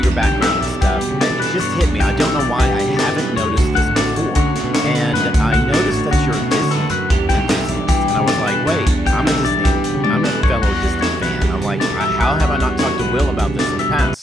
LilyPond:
<<
  \new Staff \with { instrumentName = "Clean electric guitar" } { \time 9/8 \key e \dorian \tempo 4. = 102 r8 g''8 e''8 d''8 g'4 d''8 b'8 cis''8 | r8 g''8 e''8 d''8 g'4 d''8 b'8 cis''8 | r8 fis''8 d''8 cis''8 fis'4 cis''8 a'8 b'8 | r8 fis''8 d''8 cis''8 fis'4 cis''8 a'8 b'8 |
r8 g''8 e''8 d''8 g'4 d''8 b'8 cis''8 | r8 g''8 e''8 d''8 g'4 d''8 b'8 cis''8 | fis'4 cis''8 b'8 r4 d''8 e''8 b'8 | fis'4 cis''8 b'8 r4 d''8 e''8 b'8 | }
  \new Staff \with { instrumentName = "Clean electric guitar" } { \time 9/8 \key e \dorian << { b16 d'16 g'8 b16 d'8. g4 d'8 a'8 d'8 | d'8 g'8 d'4 g2~ g8 | fis'8 a'8 fis'4 cis'4 fis'8 b'8 fis'8 | fis'8 a'8 fis'4 cis'4 fis'8 b'8 fis'8 |
<e g d' g'>8 e'16 g'16 d'4 g4 d'8 a'8 d'8 | d'8 g'8 d'4 g4 d'8 a'8 d'8 | g8 d'8 e'16 fis'16 b16 d'16 g4 b16 d'16 g8 g8 | g8 d'8 fis'8 d'8 g4 d'8 g8 g8 | } \\ { <e, d>4 e4. b,4. e,8 | e,4 e4. b,8 g,8 fis,8 e,8 | d,4 d4. a,4. d,8 | d,4 d4. a,4. d,8 |
e,4 e4. b,4. e,8 | e,4 e4. b,4. e,8 | e,4 e4. b,4. e,8 | e,4 e4. b,4. e,8 | } >> }
  \new Staff \with { instrumentName = "Fingered electric bass" } { \clef bass \time 9/8 \key e \dorian e,8. b,,8. b,,16 r16 e8 r16 cis16 r16 e8. g,8 | e,8. b,,8. b,,16 r16 e8 r16 cis16 r16 e8. e,8 | d,8. a,,8. a,,16 r16 d8 r16 b,16 r16 d8. fis,8 | d,8. a,,8. a,,16 r16 d8 r16 b,16 r16 d8. fis,8 |
e,8. b,,8. b,,16 r16 e8 r16 cis16 r16 e8. g,8 | e,8. b,,8. b,,16 r16 e8 r16 cis16 r16 e8. g,8 | e,4. b,,8 e,8 cis8 r16 e,16 r16 b,,16 e,8 | e,4. b,,8 e,8 cis8 r16 e,16 r16 b,,16 cis,8 | }
  \new DrumStaff \with { instrumentName = "Drums" } \drummode { \time 9/8 <hh bd>8 <hh bd>8 <hh sn>8 <hh sn>8 <hh bd>8 hh8 <hh sn>8 <hh sn>8 hh8 | <hh bd>8 <hh bd>8 <hh sn>8 hh8 <hh bd>8 hh8 <hh sn>8 <hh sn>8 hh8 | <hh bd>8 <hh bd>8 <hh sn>8 hh8 <hh bd>8 <hh sn>8 <hh sn>8 <hh sn>8 <hh sn>8 | <hh bd>8 <hh bd>8 <hh sn>8 hh8 <hh bd>8 <hh sn>8 <hh sn>8 <hh sn>8 hh8 |
<hh bd>8 <hh bd sn>8 <hh sn>8 hh8 <hh bd>8 hh8 <hh sn>8 hh8 <hh sn>8 | <hh bd>8 <hh bd>8 <hh sn>8 hh8 <hh bd sn>8 hh8 tommh8 sn8 bd8 | <cymc bd>8 <hh bd>8 <hh sn>8 <hh sn>8 <hh bd>8 hh8 <hh sn>8 hh8 <hh bd>8 | <hh bd>8 <hh bd>8 <hh sn>8 hh8 <hh bd>8 <hh bd>8 <hh sn>8 hh8 <hh bd>8 | }
>>